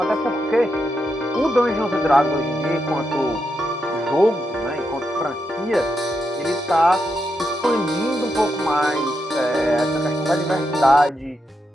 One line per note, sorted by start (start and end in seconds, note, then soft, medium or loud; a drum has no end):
0.00 0.23 D#4 loud
0.00 7.63 G4 medium
0.00 0.23 G4 medium
0.00 0.23 A#4 medium
0.00 9.30 C5 medium
0.00 0.23 C5 loud
0.00 5.72 D5 medium
0.00 9.30 F5 medium
0.00 11.09 A#5 medium
0.00 0.39 C6 medium
0.00 5.72 D6 medium
0.26 0.71 D#4 medium
0.26 0.71 G4 medium
0.26 0.71 A#4 medium
0.26 0.71 C5 medium
0.73 0.88 D#4 medium
0.73 0.88 G4 medium
0.73 0.88 A#4 medium
0.73 0.88 C5 loud
0.97 1.11 D#4 medium
0.97 1.11 G4 medium
0.97 1.11 A#4 medium
0.97 1.11 C5 medium
1.21 1.42 D#4 medium
1.21 1.42 G4 medium
1.21 1.42 A#4 medium
1.21 1.42 C5 medium
1.34 1.43 C6 medium
1.45 1.74 D6 medium
1.68 3.59 D#3 medium
1.68 1.83 D#4 medium
1.68 1.83 G4 medium
1.68 1.83 A#4 medium
1.68 1.83 D5 medium
1.92 2.14 D#4 loud
1.92 2.14 G4 medium
1.92 2.14 A#4 medium
1.92 2.14 D5 loud
2.16 2.61 D#4 medium
2.16 2.61 G4 medium
2.16 2.61 A#4 medium
2.16 2.61 D5 medium
2.64 2.78 D#4 medium
2.64 2.78 G4 medium
2.64 2.78 A#4 medium
2.64 2.78 D5 loud
2.88 3.02 D#4 medium
2.88 3.02 G4 medium
2.88 3.02 A#4 medium
2.88 3.02 C5 medium
3.11 3.32 D#4 medium
3.11 3.32 G4 medium
3.11 3.32 A#4 medium
3.11 3.32 D5 medium
3.11 3.30 A#5 medium
3.35 3.54 A#5 medium
3.59 3.73 F4 medium
3.59 3.73 G4 medium
3.59 3.73 A#4 medium
3.59 3.73 D5 medium
3.59 3.81 D6 medium
3.83 4.04 F4 loud
3.83 4.04 G4 medium
3.83 4.04 A#4 medium
3.83 4.04 D5 loud
4.07 4.52 F4 medium
4.07 4.52 G4 medium
4.07 4.52 A#4 medium
4.07 4.52 D5 medium
4.07 4.25 A#5 medium
4.54 4.69 F4 medium
4.54 4.69 G4 medium
4.54 4.69 A#4 medium
4.54 4.69 D5 loud
4.78 4.92 F4 medium
4.78 4.92 G4 medium
4.78 4.92 A#4 medium
4.78 4.92 C5 medium
5.02 5.23 F4 medium
5.02 5.23 G4 medium
5.02 5.23 A#4 medium
5.02 5.23 D5 medium
5.02 5.10 D6 medium
5.15 5.22 D6 medium
5.49 5.64 F4 medium
5.49 5.64 G4 medium
5.49 5.64 A#4 medium
5.49 5.64 D5 medium
5.73 5.95 F4 loud
5.73 5.95 G4 medium
5.73 5.95 A#4 medium
5.73 5.95 D5 loud
5.73 11.09 D5 medium
5.73 11.09 D6 medium
5.73 tambourine soft
5.97 6.42 F4 medium
5.97 6.42 G4 medium
5.97 6.42 A#4 medium
5.97 6.42 D5 medium
5.97 tambourine loud
6.10 tambourine soft
6.21 tambourine soft
6.34 tambourine soft
6.45 6.59 F4 medium
6.45 6.59 G4 medium
6.45 6.59 A#4 medium
6.45 6.59 D5 loud
6.45 tambourine medium
6.58 tambourine soft
6.68 6.83 F4 medium
6.68 6.83 G4 medium
6.68 6.83 A#4 medium
6.68 6.83 C5 medium
6.68 tambourine medium
6.92 7.13 F4 medium
6.92 7.13 G4 medium
6.92 7.13 A#4 medium
6.92 7.13 D5 medium
6.92 7.11 A#5 medium
6.92 tambourine medium
7.06 tambourine soft
7.16 7.35 A#5 medium
7.16 tambourine medium
7.40 7.54 F4 medium
7.40 7.54 G4 medium
7.40 7.54 A#4 medium
7.40 7.54 D5 medium
7.40 7.62 D6 medium
7.40 tambourine loud
7.53 tambourine soft
7.64 7.85 D#4 loud
7.64 11.09 G4 medium
7.64 7.85 G4 medium
7.64 7.85 A#4 medium
7.64 7.85 C5 loud
7.64 8.01 C6 medium
7.64 tambourine medium
7.88 8.33 D#4 medium
7.88 8.33 G4 medium
7.88 8.33 A#4 medium
7.88 8.33 C5 medium
7.88 tambourine medium
8.02 tambourine soft
8.12 tambourine soft
8.25 tambourine soft
8.35 8.50 D#4 medium
8.35 8.50 G4 medium
8.35 8.50 A#4 medium
8.35 8.50 C5 loud
8.35 tambourine medium
8.49 tambourine soft
8.59 8.73 D#4 medium
8.59 8.73 G4 medium
8.59 8.73 A#4 medium
8.59 8.73 C5 medium
8.59 tambourine soft
8.82 9.04 D#4 medium
8.82 9.04 G4 medium
8.82 9.04 A#4 medium
8.82 9.04 C5 medium
8.82 tambourine medium
8.96 9.04 C6 medium
8.96 tambourine soft
9.07 9.36 D6 medium
9.07 tambourine soft
9.30 11.09 D#3 medium
9.30 9.45 D#4 medium
9.30 9.45 G4 medium
9.30 9.45 A#4 medium
9.30 9.45 D5 medium
9.30 tambourine medium
9.44 tambourine soft
9.53 9.76 D#4 loud
9.53 9.76 G4 medium
9.53 9.76 A#4 medium
9.53 11.09 C5 medium
9.53 9.76 D5 loud
9.53 tambourine medium
9.77 10.23 D#4 medium
9.77 10.23 G4 medium
9.77 10.23 A#4 medium
9.77 10.23 D5 medium
9.77 11.09 F5 medium
9.77 tambourine medium
9.92 tambourine soft
10.02 tambourine medium
10.15 tambourine soft
10.26 10.40 D#4 medium
10.26 10.40 G4 medium
10.26 10.40 A#4 medium
10.26 10.40 D5 loud
10.26 tambourine medium
10.39 tambourine soft
10.49 10.64 D#4 medium
10.49 10.64 G4 medium
10.49 10.64 A#4 medium
10.49 10.64 C5 medium
10.49 tambourine soft
10.73 10.94 D#4 medium
10.73 10.94 G4 medium
10.73 10.94 A#4 medium
10.73 10.94 D5 medium
10.73 10.92 A#5 medium
10.73 tambourine medium
10.87 tambourine soft
10.97 11.09 A#5 medium
10.97 tambourine medium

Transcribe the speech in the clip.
Até porque o Dungeons Dragons hoje em dia, enquanto jogo, né, enquanto franquia, ele está expandindo um pouco mais é, essa questão da diversidade